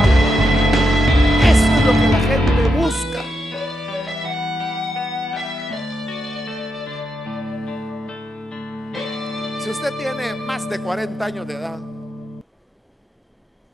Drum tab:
CC |x---x-----------|----------------|----------------|----------------|
SD |---oo---o-------|----------------|----------------|----------------|
T1 |----------oo----|----------------|----------------|----------------|
T2 |------------o---|----------------|----------------|----------------|
FT |--------------oo|----------------|----------------|----------------|
BD |o-----o-o-------|----------------|----------------|----------------|